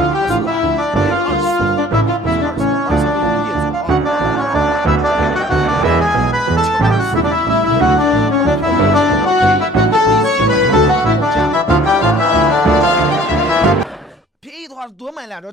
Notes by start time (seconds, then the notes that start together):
Already playing: D2 D3 F3 A3 E4 F4 F5
0.13 G4 G5
0.28 A1 A2 D3 F3 A3 E4 F4 F5
0.45 E4 E5
0.62 D2 D3 F3 A3 E4
0.78 D4 D5
0.94 G1 G2 D3 G3 A#3 D4 F4 D5
1.11 F4 F5
1.27 D2 D3 G3 A#3 F4
1.60 G1 G2 D3 G3 A#3 F4
1.77 D4 D5
1.91 A1 A2 C#3 E3 A3 E4 E5
2.07 F4 F5
2.24 E1 E2 C#3 E3 A3 E4 E5
2.40 D4 D5
2.56 A1 A2 C#3 E3 A3 C#4 E4 C#5
2.89 D2 D3 F3 A3 D4 F4 D5
3.21 A1 A2 D3 F3 A3 F4
3.54 D2 D3 F3 A3 F4
3.73 F4 F5
3.88 D2 D3 A3 C#4 F#4 F#5
4.05 D4 D5
4.20 A1 A2 D3 A3 C#4 F#4
4.38 C#4 C#5
4.53 D2 D3 A3 C#4 D4 F#4 D5
4.85 D2 D3 A3 B3 E4 F#4 E5
5.03 D4 D5
5.17 D2 D3 A3 B3 F#4
5.35 F#4 F#5
5.40 G5
5.50 D2 D3 A3 B3 F#4 F#5
5.66 D2 D4 D5
5.71 C#2 D2
5.78 D#2 E2
5.82 E2 E3 G#3 B3 E4 G#4 E5
6.00 G#4 G#5
6.14 B1 B2 E3 G#3 B3 G#4
6.32 B4 B5
6.47 E2 E3 G#3 B3 G#4
6.56 A4 A5
6.80 A1 A2 C#3 G3 A3 E4 G4 G5
6.84 A5
6.90 G4 G5
6.98 F#4 F#5
7.12 E1 E2 C#3 G3 A3 E4
7.16 E4 E5
7.23 D4 D5
7.30 E4 E5
7.46 A1 A2 C#3 G3 A3 E4 E5
7.63 C2 E4 E5
7.67 B1 C2
7.77 C#2 D2 D3 F#3 F#4
7.81 A3 E4 F#4 F#5
7.97 D4 D5
8.12 A1 A2 D3 F#3 A3 E4
8.31 C#4 C#5
8.44 D2 D3 F#3 A3 D4 E4 D5
8.61 F1 E4 E5
8.65 E2
8.70 F2
8.75 G1 F#2
8.79 G1 G2 D3 G3 B3 E4
8.93 D4 D5
9.09 D2 D3 G3 B3 E4
9.25 F#4 F#5
9.41 G1 G2 D3 G3 B3 E4
9.60 E4 E5
9.74 A1 A2 D3 F#3 A3 F#4 F#5
9.92 A4 A5
10.06 A1 A2 D3 F#3 A3 F#4
10.24 C#5 C#6
10.39 A1 A2 C#3 G3 A3 E4
10.49 B4 B5
10.55 C2
10.61 B1 C2
10.70 C#2 D2 D3 F#3 A3 A4
10.74 F#4 A4 A5
10.89 F#4 F#5
11.04 A1 A2 D3 F#3 A3 E4 F#4 E5
11.08 E4
11.21 D4 D5
11.35 D2 D3 F#3 A3 F#4
11.53 E3 E4 E5
11.68 D2 D3 F3 A3 E4 F4 F5
11.85 G3 G4 G5
12.01 A1 A2 D3 F3 A3 E4 F4 F5
12.17 E3 E4 E5
12.33 D2 D3 F3 A3 E4
12.50 D3 D4 D5
12.65 D2 D3 F3 A#3 D4 F4 D5
12.82 F3 F4 F5
12.98 D2 D3 F3 A#3 F4
13.11 G4 G5
13.19 F4 F5
13.27 D2 D3 F3 A#3 E4 F4 E5
13.37 F4 F5
13.47 E3 E4 E5
13.62 G1 G2 D3 F3 A3 A#3 F4 G4 F5